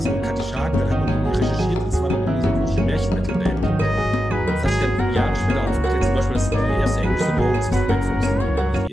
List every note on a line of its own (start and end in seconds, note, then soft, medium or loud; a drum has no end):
0.00 0.53 F#1 medium
0.04 0.21 C#3 medium
0.04 0.22 E3 medium
0.04 0.19 A#3 medium
0.04 0.22 A#3 medium
0.04 0.22 C#4 medium
0.04 0.21 F#4 medium
0.04 0.20 A#4 medium
0.04 0.20 C#5 medium
0.04 high bongo medium
0.04 high conga loud
0.04 claves medium
0.22 0.50 A#3 medium
0.22 0.38 A#3 soft
0.22 0.39 C#4 soft
0.22 0.38 F#4 soft
0.22 0.51 A#4 medium
0.22 0.51 C#5 medium
0.22 high bongo soft
0.22 high conga soft
0.39 muted nylon-string guitar stroke medium
0.39 high bongo medium
0.39 high conga soft
0.56 0.73 C#2 medium
0.56 0.84 A#3 medium
0.56 0.85 A#4 medium
0.56 0.85 C#5 medium
0.56 high conga soft
0.56 claves medium
0.73 1.06 F#1 loud
0.73 0.90 C#3 medium
0.73 0.90 E3 medium
0.73 0.90 A#3 medium
0.73 0.90 C#4 medium
0.73 0.89 F#4 medium
0.73 high bongo soft
0.73 low bongo medium
0.73 high conga soft
0.90 1.18 D#3 medium
0.90 1.08 A#3 soft
0.90 1.07 C#4 soft
0.90 1.19 D#4 medium
0.90 1.07 F#4 soft
0.90 1.19 D#5 medium
0.90 high bongo soft
0.90 high conga medium
1.07 1.31 G#1 medium
1.07 1.23 D#3 medium
1.07 1.24 F#3 medium
1.07 1.24 B3 medium
1.07 1.24 D#4 medium
1.07 1.23 G#4 medium
1.07 high bongo medium
1.07 high conga soft
1.07 claves medium
1.24 1.39 F#3 medium
1.24 1.41 B3 soft
1.24 1.41 D#4 medium
1.24 1.39 F#4 medium
1.24 1.40 G#4 medium
1.24 1.39 G#4 medium
1.24 high bongo soft
1.24 high conga soft
1.33 1.89 G#1 medium
1.41 1.58 D#3 medium
1.41 1.56 D#3 medium
1.41 1.58 F#3 medium
1.41 1.58 B3 medium
1.41 1.56 D#4 medium
1.41 1.58 D#4 medium
1.41 1.57 G#4 medium
1.41 1.56 D#5 medium
1.41 high bongo medium
1.41 high conga loud
1.58 1.87 F#3 medium
1.58 1.75 B3 soft
1.58 1.75 D#4 soft
1.58 1.87 F#4 medium
1.58 1.75 G#4 medium
1.58 1.87 G#4 medium
1.58 high bongo soft
1.58 high conga soft
1.58 low conga medium
1.58 claves medium
1.76 muted nylon-string guitar stroke medium
1.76 high bongo medium
1.76 high conga soft
1.92 2.08 D#2 medium
1.92 2.21 F#3 medium
1.92 2.21 F#4 medium
1.92 2.21 G#4 medium
1.92 high conga soft
2.09 2.42 G#1 medium
2.09 2.26 D#3 medium
2.09 2.26 F#3 medium
2.09 2.26 B3 medium
2.09 2.26 D#4 medium
2.09 2.25 G#4 medium
2.09 high bongo soft
2.09 low bongo medium
2.09 high conga soft
2.09 claves medium
2.26 2.41 E3 medium
2.26 2.44 B3 soft
2.26 2.43 D#4 soft
2.26 2.41 E4 medium
2.26 2.43 G#4 medium
2.26 2.41 E5 medium
2.26 high bongo soft
2.26 high conga medium
2.43 2.67 F#1 loud
2.43 2.60 C#3 medium
2.43 2.72 E3 medium
2.43 2.60 E3 medium
2.43 2.60 A#3 medium
2.43 2.60 C#4 medium
2.43 2.72 E4 medium
2.43 2.59 F#4 medium
2.43 2.72 E5 medium
2.43 high bongo medium
2.43 high conga medium
2.55 high conga medium
2.60 2.77 A#3 soft
2.60 2.77 C#4 soft
2.60 2.77 F#4 soft
2.60 high bongo soft
2.69 3.26 F#1 medium
2.77 2.94 C#3 medium
2.77 2.94 E3 medium
2.77 2.92 A#3 medium
2.77 2.94 A#3 medium
2.77 2.95 C#4 medium
2.77 2.93 F#4 medium
2.77 2.92 A#4 medium
2.77 2.92 C#5 medium
2.77 high bongo medium
2.77 low conga loud
2.77 claves medium
2.89 high conga medium
2.95 3.23 A#3 medium
2.95 3.12 A#3 soft
2.95 3.12 C#4 soft
2.95 3.11 F#4 medium
2.95 3.23 A#4 medium
2.95 3.23 C#5 medium
2.95 high bongo soft
3.00 low conga medium
3.12 muted nylon-string guitar stroke medium
3.12 high bongo medium
3.12 low conga medium
3.23 low conga medium
3.28 3.44 C#2 medium
3.28 3.57 A#3 medium
3.28 3.57 A#4 medium
3.28 3.57 C#5 medium
3.28 high bongo medium
3.28 claves medium
3.34 low conga loud
3.45 3.61 A#1 medium
3.45 3.62 C#3 medium
3.45 3.62 E3 medium
3.45 3.63 A#3 medium
3.45 3.63 C#4 medium
3.45 3.62 F#4 medium
3.45 high bongo loud
3.45 low conga loud
3.57 low conga medium
3.62 3.78 G#1 medium
3.62 3.77 D#3 medium
3.62 3.80 A#3 soft
3.62 3.80 C#4 soft
3.62 3.77 D#4 medium
3.62 3.79 F#4 medium
3.62 3.77 D#5 medium
3.62 low bongo medium
3.68 low conga loud
3.79 4.04 G#1 loud
3.79 4.30 D#3 medium
3.79 4.33 F#3 medium
3.79 4.31 B3 medium
3.79 4.30 D#4 medium
3.79 4.30 G#4 medium
3.79 4.33 D#5 loud
3.79 cowbell loud
3.79 high conga soft
3.79 claves medium
3.97 4.25 F#3 medium
3.97 4.25 F#4 medium
3.97 4.25 G#4 medium
3.97 high conga soft
4.04 4.37 G#1 medium
4.13 cowbell medium
4.13 high conga loud
4.31 4.45 F#3 medium
4.31 4.47 F#3 medium
4.31 4.47 B3 medium
4.31 4.48 D#4 medium
4.31 4.45 F#4 medium
4.31 4.47 G#4 medium
4.31 4.45 G#4 medium
4.31 4.65 B4 loud
4.31 high conga soft
4.31 low conga medium
4.31 claves medium
4.38 4.63 D#2 medium
4.47 4.62 D#3 medium
4.47 4.62 D#4 medium
4.47 4.62 D#5 medium
4.47 muted nylon-string guitar stroke medium
4.47 cowbell loud
4.47 high conga soft
4.47 low conga medium
4.64 4.97 G#1 medium
4.64 4.93 F#3 medium
4.64 4.80 F#3 medium
4.64 4.81 B3 medium
4.64 4.81 D#4 medium
4.64 4.93 F#4 medium
4.64 4.81 G#4 medium
4.64 5.01 G#4 loud
4.64 4.93 G#4 medium
4.64 high conga soft
4.81 5.15 F#3 medium
4.81 5.15 B3 medium
4.81 5.16 D#4 medium
4.81 5.16 G#4 medium
4.81 cowbell medium
4.81 high conga soft
4.81 claves medium
4.98 5.15 F#1 medium
4.98 5.13 F#3 medium
4.98 5.13 F#4 medium
4.98 5.18 A#4 loud
4.98 5.13 F#5 medium
4.98 cowbell medium
4.98 high conga medium
5.15 5.40 F#1 loud
5.15 5.66 C#3 medium
5.15 5.66 E3 medium
5.15 5.44 F#3 medium
5.15 5.67 A#3 medium
5.15 5.66 C#4 medium
5.15 5.44 F#4 medium
5.15 5.66 F#4 medium
5.15 5.69 G#4 loud
5.15 5.44 F#5 medium
5.15 cowbell loud
5.15 high conga soft
5.33 high conga soft
5.41 5.73 F#1 medium
5.50 5.78 A#3 medium
5.50 5.78 A#4 medium
5.50 5.78 C#5 medium
5.50 cowbell medium
5.50 high conga loud
5.50 claves medium
5.66 5.83 E3 medium
5.66 5.83 A#3 medium
5.66 5.83 C#4 medium
5.66 5.83 F#4 medium
5.66 6.35 F#4 medium
5.66 cowbell medium
5.66 high conga soft
5.75 5.99 C#2 medium
5.83 5.98 F#3 medium
5.83 5.98 F#4 medium
5.83 5.98 F#5 medium
5.83 muted nylon-string guitar stroke medium
5.83 cowbell loud
5.83 high conga soft
6.00 6.33 F#1 medium
6.00 6.16 E3 medium
6.00 6.29 A#3 medium
6.00 6.17 A#3 medium
6.00 6.17 C#4 medium
6.00 6.17 F#4 medium
6.00 6.29 A#4 medium
6.00 6.29 C#5 medium
6.00 high conga soft
6.00 claves medium
6.17 6.51 E3 medium
6.17 6.52 A#3 medium
6.17 6.52 C#4 medium
6.17 6.52 F#4 medium
6.17 cowbell medium
6.17 high conga soft
6.34 6.51 F#1 medium
6.34 6.63 D#4 medium
6.34 6.63 D#5 medium
6.34 cowbell medium
6.34 high conga medium
6.52 6.76 G#1 medium
6.52 7.02 D#3 medium
6.52 7.05 F#3 medium
6.52 7.03 B3 medium
6.52 7.03 D#4 medium
6.52 7.02 G#4 medium
6.52 7.00 D#5 loud
6.52 cowbell loud
6.52 high conga soft
6.52 claves medium
6.69 6.97 F#3 medium
6.69 6.97 F#4 medium
6.69 6.97 G#4 medium
6.69 high conga soft
6.77 7.10 G#1 medium
6.86 cowbell medium
6.86 high conga loud
7.03 7.17 F#3 medium
7.03 7.19 F#3 medium
7.03 7.20 B3 medium
7.03 7.20 D#4 medium
7.03 7.17 F#4 medium
7.03 7.20 G#4 medium
7.03 7.18 G#4 medium
7.03 7.40 B4 loud
7.03 high conga soft
7.03 low conga medium
7.03 claves medium
7.11 7.36 D#2 medium
7.20 7.34 D#3 medium
7.20 7.35 D#4 medium
7.20 7.35 D#5 medium
7.20 muted nylon-string guitar stroke medium
7.20 cowbell loud
7.20 high conga soft
7.20 low conga medium
7.37 7.70 G#1 medium
7.37 7.65 F#3 medium
7.37 7.52 F#3 medium
7.37 7.53 B3 medium
7.37 7.54 D#4 medium
7.37 7.66 F#4 medium
7.37 7.53 G#4 medium
7.37 7.66 G#4 medium
7.37 7.72 G#4 loud
7.37 high conga soft
7.54 7.88 F#3 medium
7.54 7.88 B3 medium
7.54 7.88 D#4 medium
7.54 7.89 G#4 medium
7.54 cowbell medium
7.54 high conga soft
7.54 claves medium
7.71 7.88 F#1 medium
7.71 7.86 F#3 medium
7.71 7.86 F#4 medium
7.71 7.92 B4 medium
7.71 7.86 F#5 medium
7.71 cowbell medium
7.71 high conga medium
7.88 8.13 F#1 loud
7.88 8.39 C#3 medium
7.88 8.39 E3 medium
7.88 8.17 F#3 medium
7.88 8.40 A#3 medium
7.88 8.39 C#4 medium
7.88 8.17 F#4 medium
7.88 8.39 F#4 medium
7.88 8.43 A#4 loud
7.88 8.17 F#5 medium
7.88 cowbell loud
7.88 high conga soft
8.06 high conga soft
8.14 8.47 F#1 medium
8.23 8.51 A#3 medium
8.23 8.51 A#4 medium
8.23 8.51 C#5 medium
8.23 cowbell medium
8.23 high conga loud
8.23 claves medium
8.40 8.56 E3 medium
8.40 8.57 A#3 medium
8.40 8.57 C#4 medium
8.40 8.56 F#4 medium
8.40 8.82 C#5 medium
8.40 cowbell medium
8.40 high conga soft
8.48 8.73 C#2 medium
8.57 8.71 F#3 medium
8.57 8.71 F#4 medium
8.57 8.72 F#5 medium
8.57 muted nylon-string guitar stroke medium
8.57 cowbell loud
8.57 high conga soft
8.74 8.88 F#1 medium
8.74 8.88 E3 medium
8.74 8.88 A#3 medium
8.74 8.88 C#4 medium
8.74 8.88 F#4 medium
8.74 8.88 A#4 medium
8.74 8.88 C#5 medium
8.74 high conga soft
8.74 claves medium